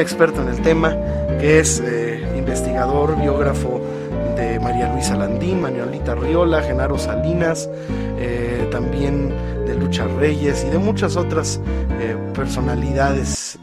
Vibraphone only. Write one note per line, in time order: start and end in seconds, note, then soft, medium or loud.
0.00 0.14 C5 medium
0.14 0.85 A#4 medium
0.85 1.32 D5 medium
1.33 1.55 C5 medium
1.56 2.27 A#4 medium
2.25 2.48 C5 loud
2.49 2.72 D#5 loud
2.74 3.20 G5 medium
3.20 3.43 D5 medium
3.43 4.15 C5 medium
4.15 4.37 D5 loud
4.39 4.61 F#5 medium
4.63 5.09 F#5 medium
5.10 5.32 D5 medium
5.34 6.04 C5 medium
6.04 6.51 A#4 medium
6.50 6.97 D5 medium
6.98 7.44 D#5 loud
7.45 7.68 C#5 medium
7.68 8.57 C5 medium
9.09 9.31 C5 medium
9.33 9.54 A#4 medium
9.56 9.78 G#4 medium
9.79 10.01 A4 medium
10.03 10.25 G4 medium
10.27 10.49 A4 medium
10.50 10.72 C5 medium
10.75 10.96 A#4 medium
10.98 11.11 G4 medium
12.63 12.85 A4 medium
12.86 13.08 C#5 medium
13.11 13.32 E5 medium